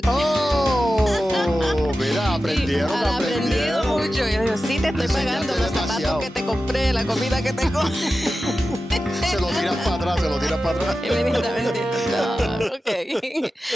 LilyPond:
<<
  \new Staff \with { instrumentName = "Soprano saxophone" } { \time 4/4 \key c \mixolydian \tempo 4 = 95 r1 | r1 | r1 | r1 |
c''4 d''4 bes'8 bes'4 a'8 | }
  \new Staff \with { instrumentName = "Tine electric piano" } { \time 4/4 \key c \mixolydian r1 | r1 | r1 | r2 r8 e''8 f''8 a''8 |
r1 | }
  \new Staff \with { instrumentName = "Tine electric piano" } { \time 4/4 \key c \mixolydian <d g c' f'>8. <d g c' f'>4 r16 <d g c' f'>4~ <d g c' f'>16 r16 <d g c' e'>8~ | <d g c' e'>16 <d g c' e'>4 <d g c' f'>8. <d g c' g'>4~ <d g c' g'>16 r16 <d g c' e'>8 | <d g c' g'>8. <d g c' f'>4 r16 <d g c' g'>4~ <d g c' g'>16 r16 <d g c' f'>8~ | <d g c' f'>16 <d g c' e'>4 <d g c' f'>8. <d g c' f'>4~ <d g c' f'>16 r16 <d g c' f'>8 |
r8. <d g c' f'>4 <d g c' f'>4 <d g c' f'>8. <d g c' e'>8 | }
  \new Staff \with { instrumentName = "Tenor saxophone" } { \time 4/4 \key c \mixolydian r1 | r1 | r1 | r1 |
c'4 d'4 bes8 bes4 a8 | }
  \new Staff \with { instrumentName = "Slap bass" } { \clef bass \time 4/4 \key c \mixolydian c,16 r16 g,8 c,16 r16 c,16 r8 c,8. a,4 | f,8 r8. a,8 r8 g,16 c,16 r16 g,8. f,16 | c,16 r16 g,8 c,16 r16 c,16 r8 c,8. a,4 | f,8 r8. a,8 r8 g,16 c,16 r16 g,8. f,16 |
c,8. c,8 r16 e,8 r16 c8. g,16 r16 a,,8 | }
  \new DrumStaff \with { instrumentName = "Drums" } \drummode { \time 4/4 <cymc bd>8 <hhp cymr sn>16 <bd cymr>16 <cymr sn>8 <hhp bd cymr>16 cymr16 cymr8 <hhp cymr sn>16 bd16 cymr16 sn16 <hhp bd cymr>16 sn16 | <bd cymr>8 <hhp cymr>16 <bd cymr sn>16 <cymr sn>8 <hhp bd cymr sn>16 cymr16 <bd cymr>16 sn16 <hhp cymr>16 <bd cymr>16 cymr16 sn16 <hhp bd cymr>16 sn16 | <bd cymr>8 <hhp cymr>16 <bd cymr sn>16 <cymr sn>8 <hhp bd cymr>16 cymr16 cymr8 <hhp cymr sn>16 bd16 cymr16 sn16 <hhp bd cymr>16 sn16 | <bd cymr>8 <hhp cymr sn>16 <bd cymr sn>16 <cymr sn>8 <hhp bd cymr sn>16 cymr16 <bd cymr>16 sn16 <hhp cymr sn>16 <bd cymr>16 cymr16 sn16 <hhp bd cymr>8 |
<hhp bd cymr>8 <hhp cymr>16 sn16 <hhp cymr sn>8 <hhp cymr sn>8 <hhp cymr>8 <hhp cymr>16 <cymr sn>16 <hhp cymr sn>8 <hhp bd cymr>8 | }
>>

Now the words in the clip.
Oh, mira, aprendieron, Y han aprendido aprendieron. mucho. Y yo digo, sí, te estoy pagando los demasiado. zapatos que te compré, la comida que te compré. Se lo tiras para atrás, se lo tiras para atrás. No, ok.